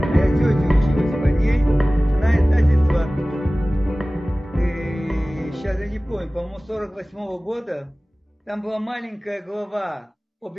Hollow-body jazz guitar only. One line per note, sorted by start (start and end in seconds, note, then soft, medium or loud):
0.00 0.11 D4 loud
0.00 0.12 F#4 medium
0.00 0.12 A4 medium
0.00 0.13 B4 loud
0.13 0.94 D4 medium
0.13 0.94 F#4 medium
0.13 0.95 A4 medium
0.17 0.96 B4 loud
0.96 1.08 D4 medium
0.96 1.09 F#4 medium
0.96 1.09 A4 medium
0.96 1.09 B4 medium
1.12 1.64 D4 medium
1.12 1.64 F#4 medium
1.12 1.65 A4 medium
1.12 1.65 B4 medium
1.66 2.31 D4 medium
1.66 2.32 F#4 medium
1.66 2.33 A4 medium
1.70 2.33 B4 medium
2.33 3.14 D4 medium
2.33 3.14 F#4 medium
2.33 3.15 A4 medium
2.37 3.16 B4 loud
3.17 3.29 D4 medium
3.17 3.29 F#4 medium
3.17 3.29 A4 medium
3.17 3.30 B4 medium
3.31 3.84 D4 medium
3.31 3.84 F#4 medium
3.31 3.85 A4 medium
3.31 3.85 B4 medium
3.86 4.51 D4 medium
3.86 4.52 F#4 medium
3.86 4.52 A4 medium
3.86 4.53 B4 loud
4.53 5.34 C4 medium
4.53 5.35 E4 medium
4.53 5.35 G4 medium
4.53 5.36 B4 loud
5.37 5.49 C4 medium
5.37 5.49 E4 medium
5.37 5.49 G4 medium
5.37 5.50 B4 medium
5.52 6.04 C4 medium
5.52 6.05 E4 medium
5.52 6.05 G4 medium
5.52 6.05 B4 medium
6.06 6.71 C4 medium
6.06 6.72 E4 medium
6.06 6.73 G4 medium
6.10 6.74 B4 medium
6.73 7.54 D4 loud
6.73 7.55 F#4 medium
6.73 7.55 A4 medium
6.78 7.56 B4 loud
7.58 7.69 D4 medium
7.58 7.70 F#4 medium
7.58 7.70 A4 medium
7.58 7.70 B4 medium
7.73 8.25 D4 medium
7.73 8.25 F#4 medium
7.73 8.26 A4 medium
7.73 8.26 B4 medium
8.26 8.91 D4 medium
8.26 8.92 F#4 medium
8.26 8.93 A4 medium
8.26 8.93 B4 medium